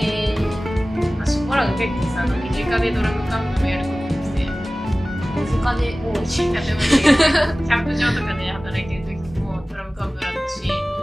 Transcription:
0.01 A1 A2 E3 A3 C#4 E4 A4 C#5, snare, closed hi-hat
0.26 A2 E3 A3 C#4 E4 A4 C#5, kick, closed hi-hat
0.51 A2 E3 A3 C#4 E4 A4 C#5, closed hi-hat
0.77 A2, kick, closed hi-hat
1.00 A#1 A2 E3 A3 C#4 E4 A4 C#5, snare, closed hi-hat
1.27 B1 B2 F#3 B3 D4 F#4 C#5, kick, closed hi-hat
1.51 B2 F#3 B3 D4 F#4 B4 C#5, closed hi-hat
1.77 closed hi-hat
2.01 B1 B2 F#3 B3 D4 F#4 C#5, snare, closed hi-hat
2.26 B2 F#3 B3 D4 F#4 C#5 A5, kick, closed hi-hat
2.41 A4
2.52 B2 F#3 B3 D4 F#4 C#5, closed hi-hat
2.78 B2, kick, closed hi-hat
3.04 G1 B2 F#3 B3 D4 F#4 C#5, snare, closed hi-hat
3.29 B2 F#3 B3 D4 F#4 C#5, closed hi-hat
3.55 F#1 F#2 C#3 F#3 A3 C#4 E4 F#4 C#5, kick, closed hi-hat
3.83 closed hi-hat
4.09 F#1 F#2 C#3 F#3 A3 C#4 E4 F#4 C#5, snare, closed hi-hat
4.36 F#2 C#3 F#3 A3 C#4 E4 F#4 C#5, kick, closed hi-hat
4.48 F#5
4.64 F#2 C#3 F#3 A3 C#4 E4 F#4 B4 C#5, closed hi-hat
4.84 A4
4.92 F#2, kick, closed hi-hat
5.05 F#5
5.19 F#1 F#2 C#3 F#3 A3 C#4 E4 F#4 B4 C#5, snare
5.36 snare
5.40 C#5
5.48 E1 F#2 C#3 F#3 A3 C#4 E4 F#4 C#5, mid tom
5.64 kick
5.77 E1 D3 E3 G3 B3, kick
5.81 E4

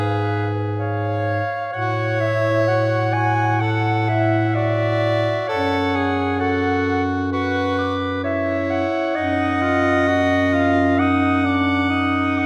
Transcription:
Already playing: G#2 G#4 B4 F5
0.78 C#5 F5
1.73 A2 F#4 C#5 F#5
2.20 E4 E5
2.68 F#4 F#5
3.13 F#4 G#5
3.60 A4 F#5
4.08 E4 E5
4.55 F#4 D5
5.47 F#2 A4 C#5 F#5
5.96 G#4
6.39 F#4 A4 F#5
7.32 F#4 B4 C#6
7.79 D6
8.24 E4 C#5 E5
8.70 F#5
9.16 F#2 D#4 D#5
9.62 F4
10.08 F#4 F#5
10.53 F4 F5
10.98 D#4 F#5 D#6
11.44 D4 D6
11.90 D#4 D#6
12.38 F#5

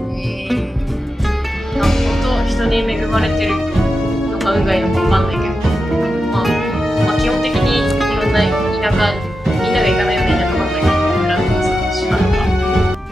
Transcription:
1.54 A2 A3 A4
1.82 D#2 A#2 A#3 A#4 F#5, concert bass drum, crash
2.10 D#2 F#4 D#5
2.63 D#2 A#4 F#5
2.91 D#2 D#3 D#4 F#4 D#5
3.19 D#2 A#4 F#5
3.72 F#1 F#2 C#3 C#4 C#5 F#5
4.01 F#1 F#2 A4 C#5
4.26 A2 A3 A4
4.54 F#1 F#2 C#5 F#5
4.82 F#1 F#2 A4 C#5
5.10 F#1 F#2 C#5 F#5
5.36 G#2 G#3 G#4
5.63 D#2 A#2 D#3 A#3 A#4 D#5 F#5
5.91 D#2 A#4 D#5
6.45 D#2 D#5 F#5
6.72 D#2 D#3 D#4 A#4 D#5
7.00 D#2 D#5 F#5
7.54 F#1 F#2 C#3 C#4 C#5 F#5
7.81 F#1 F#2 A4 C#5
8.08 A2 A3 A4
8.37 F#1 F#2 C#5 F#5
8.64 F#1 F#2 A4 C#5
8.92 F#1 F#2 C#5 F#5
9.45 D#2 D#3 F#3 F#4 A#4 F#5
9.73 D#2 F#4 D#5
10.27 D#2 F3 F4 A#4 F5 F#5
10.55 D#2 D#3 D#4 F#4 D#5
10.82 D#2 A#4 F#5
11.08 F3 F4 F5
11.35 F#1 F#2 F#3 F#4 A4 F#5
11.63 F#1 F#2 F#4 C#5
12.17 F#1 F#2 G#3 G#4 A4 F#5 G#5
12.45 F#1 F#2 F#3 F#4 C#5 F#5
12.74 F#1 F#2 A4 F#5

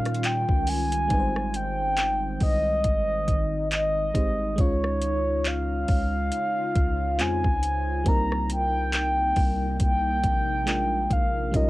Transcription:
Already playing: A#2 D#3 G3 C#4 D#4 F4 A#4 F5
0.05 cross-stick, closed hi-hat
0.14 closed hi-hat
0.24 G5, clap, closed hi-hat
0.49 C#2, kick
0.67 G#5, closed hi-hat, open hi-hat
0.92 closed hi-hat
1.08 G#1 G3 G#3 C4 D#4, kick, closed hi-hat
1.13 B4
1.20 C5
1.36 cross-stick
1.54 G5, closed hi-hat
1.97 clap, closed hi-hat
2.40 C2 D#5, kick, open hi-hat
2.84 G#1, kick, closed hi-hat
3.28 G#1, kick, closed hi-hat
3.71 D#5, clap, closed hi-hat
4.14 G#1 G#3 C4 D#4 G4 C5, kick, closed hi-hat
4.56 C#2 C#3 G#3 C#4 F4, kick, closed hi-hat
4.60 F4 C#5
4.84 cross-stick
5.02 closed hi-hat
5.45 F5, clap, closed hi-hat
5.88 C#2, kick, open hi-hat
6.32 closed hi-hat
6.76 C#2, kick, closed hi-hat
7.18 F2 G#3 C4 C#4 F4 C5 G#5, clap, closed hi-hat
7.44 C#2, kick
7.63 closed hi-hat
8.04 C2 C3 G3 A#3 C4 D#4 A#5, kick, closed hi-hat
8.09 A#4
8.32 cross-stick
8.50 G5, closed hi-hat
8.93 clap, closed hi-hat
9.36 C2, kick, open hi-hat
9.80 C2 G5, kick, closed hi-hat
10.23 A#1, kick, closed hi-hat
10.66 G#3 A#3 D4 F4 A#4, clap, closed hi-hat
11.11 A#1 F5, kick, closed hi-hat
11.51 A#1 D#3 G3 C#4 D#4 F4, kick, closed hi-hat
11.56 A#4 D#5

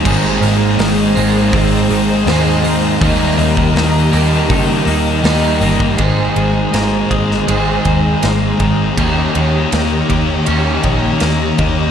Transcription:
Already playing: A#3 D#4
0.04 G#1 G#2 D#3 G#3 C4 D#4 G#4 C5 D#5 A#5, kick, crash
0.08 G#4 C5
0.41 G#1 D#3 G#3 A#3, open hi-hat
0.78 G#1 G#2 D#3, snare, open hi-hat
0.82 G#3
1.15 G#1 G#3 A#3 C4 D#4 G#4 C5, open hi-hat
1.19 D#3 G#3
1.53 G#1 G#2 D#3 G#3 C4, kick, open hi-hat
1.89 G#1 D#3 G#3, open hi-hat
2.26 D#2 G#2 D#3 G#3 C4 D#4 G#4, snare, open hi-hat
2.30 G#3 C5
2.63 D#3 G#3 A#3, open hi-hat
3.00 D#2 D#3 G3 A#3 D#4 G4 A#4, kick, open hi-hat
3.04 D#5
3.37 D#2 A#3 D#4, open hi-hat
3.57 kick
3.75 D#2 D#3 A#3 D#4, snare, open hi-hat
4.11 D#2 G3 A#3 D#4 G4 D#5, open hi-hat
4.15 D#3
4.49 C#3 D#3 A#3 D#4, kick, open hi-hat
4.86 D#2 D#3 A#3 D#4, open hi-hat
5.23 D#2 D#3 G3 A#3 D#4 G4, snare, open hi-hat
5.27 D#5
5.61 G1 A#3 D#4, open hi-hat
5.80 kick
5.97 G#1 G#2 D#3 G#3 D#4 G#4 C5 D#5 A#5, kick, ride
6.02 C5
6.36 G#1 D#3, ride
6.72 G#1 G#2 D#3 G#3 A#3, snare, ride
7.10 G#1 G#4, kick, ride
7.31 snare
7.46 G#1 G#2 D#3 G#3 C4 D#4, ride
7.50 G#4 C5
7.85 D#2 D#3, kick, ride
8.23 G#1 A#3, snare, ride
8.58 G#1 D#3 G#3, kick, ride
8.96 D#2 D#3 A#3 D#4 G4 C#5 D#5, kick, ride
9.00 C#4 G4 C#5
9.35 D#2 D#3, ride
9.71 D#2 D#3 A#3 D#4, snare, ride
10.09 D#2 G4, kick, ride
10.46 D#2 D#3 A#3 C#4 D#4, ride
10.50 G4 C#5
10.83 A#1 D#3, kick, ride
11.20 D#2 A#3, snare, ride
11.58 D#2 D#3 A#3 D#4, kick, ride

